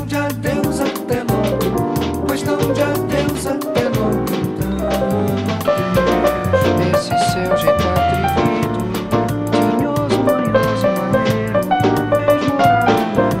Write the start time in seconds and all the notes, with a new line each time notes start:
0.52 A2 G3
0.56 C4, brush sweep, kick
0.63 D#4
0.85 snare, hi-hat pedal
1.14 brush sweep, kick
1.29 G3 A3 G5
1.33 D4
1.37 D#5
1.43 D5, snare, hi-hat pedal
1.52 C5
1.58 A4, snare
1.65 G4
1.72 G2 D3 A#3 F4, brush sweep, kick
2.00 snare, hi-hat pedal
2.19 D3 G3 D4
2.30 brush sweep, kick
2.51 G4
2.59 A#4, snare, hi-hat pedal
2.69 C5
2.76 D5, snare
2.83 D2 C3
2.88 D#4, brush sweep, kick
2.94 F#4
3.17 snare, hi-hat pedal
3.35 snare
3.45 C3 D4, brush sweep, kick
3.66 D#5
3.75 D5, snare, hi-hat pedal
3.85 C5
3.92 A4, snare
4.02 G#2 D#3 C4, brush sweep, kick
4.07 F#4
4.32 snare, hi-hat pedal
4.62 brush sweep, kick
4.82 D#5
4.90 D5, snare, hi-hat pedal
5.01 C5
5.11 G#4
5.19 G1, brush sweep, kick
5.37 snare
5.48 D2, snare, hi-hat pedal
5.65 D5, kick, ride
5.77 A#1, brush sweep
5.95 C5, snare
6.06 A3 A#3 D4 F4, snare, hi-hat pedal
6.24 D5, snare
6.35 G1, brush sweep, kick
6.53 C5
6.64 F1 A3 A#3 D4 F4, snare, hi-hat pedal
6.81 kick, snare
6.93 A#1 D5, brush sweep, kick
7.11 F5
7.20 snare, hi-hat pedal
7.50 D2 D5, brush sweep, kick
7.67 D5
7.79 G#1, snare, hi-hat pedal
7.96 F5, kick, ride
8.08 A#1, brush sweep
8.24 G5
8.36 A3 A#3 D4 F4, snare, hi-hat pedal
8.54 kick, snare
8.65 D2, brush sweep, kick
8.94 snare, hi-hat pedal
9.12 F#1 A3 A#3 D4 F4, snare
9.24 A#1, brush sweep, kick
9.52 A3 A#3 D4 F4, snare, hi-hat pedal
9.70 kick, snare
9.81 C2, brush sweep, kick
10.10 A#3 D4 D#4 G4, snare, hi-hat pedal
10.27 A#1 D5
10.39 G1, brush sweep, kick
10.55 C5, kick, ride
10.67 hi-hat pedal
10.84 D5, muted upright bass stroke, kick
10.96 C2, brush sweep, kick
11.14 C5
11.25 snare, hi-hat pedal
11.54 G1 D5, brush sweep, kick
11.71 F#5
11.83 A#3 D4 D#4 G4, snare, hi-hat pedal
12.00 D2
12.12 G1 D5, brush sweep, kick
12.28 D5
12.41 snare, hi-hat pedal
12.58 G#1 F5, snare
12.70 A#1, brush sweep, kick
12.86 A#3 D4 F4 A4 G5, snare, ride
12.99 hi-hat pedal
13.15 F#1 A#3 D4 F4 C5
13.28 D2, brush sweep, kick